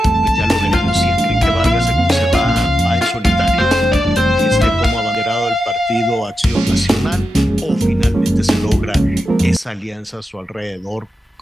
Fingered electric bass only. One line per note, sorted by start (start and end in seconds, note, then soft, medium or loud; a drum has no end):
0.04 0.23 F1 medium
0.27 muted fingered electric bass stroke soft
0.38 0.76 F1 medium
0.83 0.93 F1 medium
0.95 1.14 F1 medium
1.29 1.39 A1 medium
1.41 1.51 F1 medium
1.52 1.62 F1 medium
1.64 1.98 A#1 medium
1.98 2.36 F2 medium
2.44 2.54 A#1 medium
2.55 2.65 A#1 medium
2.67 2.77 C#2 medium
2.78 2.98 F2 medium
3.13 muted fingered electric bass stroke soft
3.25 3.43 F1 medium
3.59 3.97 F1 medium
4.04 4.14 F1 medium
4.16 4.35 F1 medium
4.51 4.60 A1 medium
4.62 4.71 F1 medium
4.73 4.83 F1 medium
6.44 6.53 F#1 medium
6.66 7.04 F#1 medium
7.12 7.22 F#1 medium
7.34 7.44 C#2 medium
7.46 7.56 F#1 medium
7.69 muted fingered electric bass stroke soft
7.80 8.00 F#1 medium
8.03 8.13 F#1 medium
8.26 8.64 F#1 medium
8.72 8.81 F#1 medium
8.94 9.04 C#2 loud
9.06 9.15 F#1 medium
9.29 muted fingered electric bass stroke soft
9.40 9.57 F2 medium